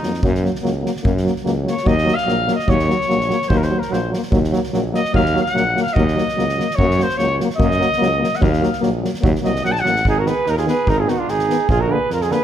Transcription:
Already playing: D#4
0.03 F2 F#3 A#3, snare
0.14 snare
0.23 F#2 F#3 A#3, kick
0.34 snare
0.42 F#3 A#3, snare
0.55 snare
0.62 C#2 F#3 A#3, snare
0.82 F#3 A#3, snare
0.96 snare
1.03 F#2 F#3 A#3, kick
1.17 snare
1.24 F#3 A#3, snare
1.36 snare
1.44 C#2 F#3 A#3, snare
1.63 F#3
1.67 A#3 C#5, snare
1.77 snare
1.84 D#2 F#3 A#3 D#5, kick
1.98 snare
2.05 F#3 A#3, snare
2.14 F5, snare
2.25 A#1 F#3 A#3, snare
2.47 F#3 A#3, snare
2.55 D#5, snare
2.67 D#2 F#3 A#3 C#5, kick
2.79 snare
2.86 F#3 A#3, snare
3.01 snare
3.08 A#1 F#3 A#3, snare
3.20 snare
3.27 F#3 A#3, snare
3.42 snare
3.49 D#2 F#3 A#3 C5, kick
3.57 A#4
3.62 C5, snare
3.69 F#3 A#3
3.79 A#4, snare
3.90 A#1 F#3 A#3 C5, snare
4.10 F#3 A#3, snare
4.22 snare
4.31 D#2 F#3 A#3, kick
4.44 snare
4.52 F#3 A#3, snare
4.63 snare
4.73 A#1 F#3 A#3, snare
4.93 F#3 A#3 D#5, snare
5.05 snare
5.13 D#2 F#3 A#3 F5, kick
5.25 snare
5.33 F#3 A#3, snare
5.42 F#5
5.46 snare
5.53 A#1 F#3 A#3, snare
5.75 F#3 A#3, snare
5.82 F5
5.86 snare
5.93 D#2 F#3 A#3 D#5, kick
6.08 snare
6.15 F#3 A#3, snare
6.28 snare
6.36 C#2 F#3 A#3, snare
6.49 snare
6.56 F#3 A#3, snare
6.70 snare
6.76 F#2 F#3 A#3 C#5, kick
6.90 snare
6.98 F#3 A#3, snare
7.03 C5
7.09 snare
7.17 C#2 F#3 A#3 C#5, snare
7.39 F#3 A#3, snare
7.50 snare
7.57 F#2 F#3 A#3 D#5, kick
7.71 snare
7.80 F#3 A#3, snare
7.92 snare
7.98 C#2 F#3 A#3
8.02 snare
8.20 F#3 A#3, snare
8.33 F#5, snare
8.39 D#2 F#3 A#3 F5, kick
8.53 snare
8.61 F#3 A#3, snare
8.73 snare
8.81 A#1 F#3 A#3, snare
9.01 F#3 A#3, snare
9.14 snare
9.21 D#2 F#3 A#3, kick
9.35 snare
9.42 C2 F#3 A#3 D#5, snare
9.55 snare
9.63 A#1 F#3 A#3 F#5, snare
9.72 A5, snare
9.80 F#3 F#5
9.85 A1 A#3, snare
9.95 snare
10.05 G#1 D#4 G#4, kick
10.18 F#4 A#4
10.24 D#3 B3 G#4 B4, snare
10.46 D#2 D#4 A#4, snare
10.56 F4 G#4, snare
10.65 D#3 B3 G#4, snare
10.69 B4
10.87 G#1 D#4 A#4, kick
10.98 F4 G#4
11.06 D#3 B3 D#4 F#4, snare
11.18 D4 F4
11.28 G#1 D#4 G#4, snare
11.39 snare
11.48 D#3 B3, snare
11.69 A#1 F4 G#4, kick
11.80 F#4 A#4
11.88 D3 A#3 G#4
11.92 B4
12.10 F2 F4 A#4, snare
12.21 F4 G#4, snare
12.29 D3 A#3 G#4 B4, snare

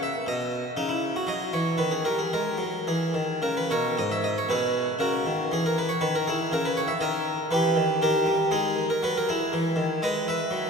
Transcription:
Already playing: C#3
0.03 E5
0.27 B2 D#5
0.77 C#3 D#4
0.89 E4
1.16 F#4
1.27 F#3 D#5
1.53 E3 C#5
1.78 D#3 B4
1.91 G#4
2.05 G3 A#4
2.19 G#4
2.33 G#3 A#4
2.58 F#3
2.87 E3 G#4
3.14 D#3
3.42 C#3 A#4
3.57 B4
3.70 B2 A#4 C#5
3.97 G#2 D#5
4.12 E5
4.24 D#5
4.38 C#5
4.49 B2 G#4 B4
4.99 C#3 F#4 A#4
5.26 D#3
5.52 E3 G#4
5.66 A#4
5.78 B4
5.89 C#5
6.01 D#3 B4
6.15 A#4
6.27 E4 G#4
6.52 C#3 A#4
6.65 B4
6.77 C#5
6.88 E5
7.01 D#3 A#4 D#5
7.51 E3 G4 B4
7.76 D#3
8.02 D#3 G4 A#4
8.26 G3
8.51 G#3 D#4 G#4
8.90 A#4
9.03 F#3 B4
9.18 A#4
9.29 E4 G#4
9.53 E3
9.76 D#3
10.02 G#3 B4 D#5
10.28 B4 E5
10.51 F#3

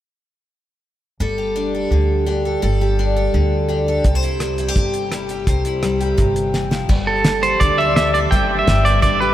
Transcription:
1.20 G1 G3 A4
1.38 G4
1.56 D4
1.75 A4
1.91 D2 D3
2.26 D4 G4
2.45 A4
2.62 G1 G3 A4
2.81 G4
2.99 D4
3.16 A4
3.34 D2 D3
3.69 D4 G4
3.88 A4
4.04 C2 C3 A4, kick, closed hi-hat
4.15 C5
4.23 E4, closed hi-hat
4.40 G3, cross-stick, closed hi-hat
4.58 E4, closed hi-hat
4.68 G4
4.76 G1 C3, kick, closed hi-hat
4.94 closed hi-hat
5.12 G3 E4, cross-stick, closed hi-hat
5.29 G4, closed hi-hat
5.47 C2 C3 C5, kick, closed hi-hat
5.65 E4, closed hi-hat
5.83 G3, cross-stick, closed hi-hat
6.01 G4, closed hi-hat
6.17 G1 C3, kick, closed hi-hat
6.36 closed hi-hat
6.54 E3, snare
6.71 F3, snare
6.89 G1 G3, kick, crash
7.07 A4
7.24 G4, snare, closed hi-hat
7.43 B4 C5, closed hi-hat
7.60 D2 D3 B4 D5, kick, closed hi-hat
7.78 D5 E5
7.96 G4 E5, snare, closed hi-hat
8.14 B4 D5, closed hi-hat
8.31 G1 G3 G5, kick, closed hi-hat
8.59 E5
8.67 G1 G4 B4, snare, closed hi-hat
8.85 B4 D5, closed hi-hat
9.02 A1 D3 B4 D5, kick, closed hi-hat
9.20 G4 B4

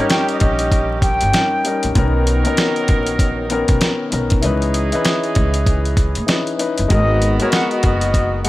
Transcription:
Already playing: D#3 G3 C#4 G4
0.00 D#4 A#4
0.10 G5, snare, closed hi-hat
0.29 D#5, closed hi-hat
0.40 A#1 D#5, kick, closed hi-hat
0.59 closed hi-hat
0.72 kick, closed hi-hat
1.02 G5, kick, closed hi-hat
1.21 G1, closed hi-hat
1.32 G3 C#4 D#4 A#4, snare, closed hi-hat
1.64 G3 C#4 D#4 A#4, closed hi-hat
1.83 A#1, closed hi-hat
1.94 B1 D#3 F#3 B3 C#4 D#4 A#4, kick, closed hi-hat
1.98 A#4
2.27 closed hi-hat
2.44 D#3 B3 C#4 A#4, closed hi-hat
2.57 snare, closed hi-hat
2.76 closed hi-hat
2.88 A#1, kick, closed hi-hat
3.06 closed hi-hat
3.19 kick, closed hi-hat
3.49 D#3 B3 C#4 A#4, closed hi-hat
3.68 B1, kick, closed hi-hat
3.81 snare, closed hi-hat
4.10 B1 D#3 B3 C#4 A#4, closed hi-hat
4.30 kick, closed hi-hat
4.42 C#2 E3 C#4 D#4 G#4 B4, closed hi-hat
4.62 closed hi-hat
4.74 closed hi-hat
4.92 E3 C#4 D#4 B4, closed hi-hat
5.05 snare, closed hi-hat
5.23 closed hi-hat
5.35 C#2, kick, closed hi-hat
5.54 closed hi-hat
5.66 kick, closed hi-hat
5.85 closed hi-hat
5.97 kick, closed hi-hat
6.15 D#2, closed hi-hat
6.26 E3 C#4 D#4 B4, snare, closed hi-hat
6.47 closed hi-hat
6.57 E3 C#4 D#4 B4, closed hi-hat
6.78 F#1, closed hi-hat
6.88 G#1 D#3 G#3 B3 F#4 A#4 D#5, kick, closed hi-hat
7.22 closed hi-hat
7.39 G#3 B3 F#4 A#4 C#5, closed hi-hat
7.52 F#5, snare, closed hi-hat
7.71 D#5, closed hi-hat
7.83 F#1 D#5, kick, closed hi-hat
8.01 closed hi-hat
8.14 kick, closed hi-hat
8.43 G#3 B3 F#5, closed hi-hat

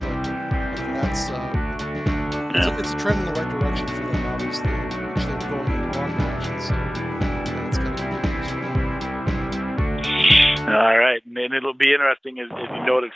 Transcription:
0.00 C2 C3 E3 G3 C4 G4
0.24 C3 E3 G3 C4 G4, closed hi-hat
0.50 C2 C3 E3 G3 C4 G4, kick
0.76 C2 C3 E3 G3 C4 G4, closed hi-hat
1.02 C2 C3 E3 G3 C4 G4, kick, snare
1.27 C#2 C3 E3 G3 C4 G4, closed hi-hat
1.54 D2 D3 A3 D4 F#4, kick
1.79 D2 D3 A3 D4 F#4, closed hi-hat
1.95 snare
2.06 D2 D3 A3 D4 F#4, kick, snare
2.32 D3 A3 D4 F#4, closed hi-hat
2.57 D2 D3 A3 D4 F#4, kick
2.83 D2 D3 A3 D4 F#4, closed hi-hat
3.09 D2 D3 A3 D4 F#4, kick, snare
3.35 B1 B2 F#3 A3 D4 F#4, closed hi-hat
3.61 B1 B2 F#3 A3 D4 F#4, kick
3.86 B1 B2 F#3 A3 D4 F#4, closed hi-hat
4.12 B1 B2 F#3 A3 D4 F#4, kick, snare
4.38 B2 F#3 A3 D4 F#4, closed hi-hat
4.64 B1 B2 F#3 A3 D4 F#4, kick
4.89 B1 B2 F#3 A3 D4 F#4, closed hi-hat
5.15 B1 B2 F#3 A3 D4 F#4, kick, snare
5.40 B1 B2 F#3 A3 D4 F#4, closed hi-hat
5.65 E1 E2 B2 E3 G3 D4 E4, kick
5.92 E1 E2 B2 E3 G3 D4 E4, closed hi-hat
6.08 snare
6.16 E1 E2 B2 E3 G3 D4 E4, kick, snare
6.43 E2 B2 E3 G3 D4 E4, closed hi-hat
6.67 E1 E2 B2 E3 G3 D4 E4, kick
6.95 E1 E2 B2 E3 G3 D4 E4, closed hi-hat
7.20 E1 E2 B2 E3 G3 D4 E4, kick, snare
7.46 E1 E2 B2 E3 G3 D4 E4, closed hi-hat
7.72 C2 C3 E3 G3 C4 E4, kick
7.97 C2 C3 E3 G3 C4 E4, closed hi-hat
8.11 snare
8.23 C2 C3 E3 G3 C4 E4, kick, snare
8.48 C3 E3 G3 C4 E4, closed hi-hat
8.63 snare
8.74 C2 C3 E3 G3 C4 E4, kick
9.01 C2 C3 E3 G3 C4 E4, closed hi-hat
9.26 C2 C3 E3 G3 C4 E4, kick, snare
9.52 C2 C3 E3 G3 C4 E4, closed hi-hat
9.76 D2 D3 A3 D4 F#4, kick
10.03 D2 D3 A3 D4 F#4, closed hi-hat
10.18 snare
10.28 D2 D3 A3 D4 F#4, kick, snare
10.54 D3 A3 D4 F#4, closed hi-hat

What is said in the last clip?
But I mean, that's uh, yeah. a, it's, a, trend in the right direction for them, obviously, which they were going in the wrong direction. So, yeah, that's got to be good news for them. All right, and it'll be interesting as, as you noted.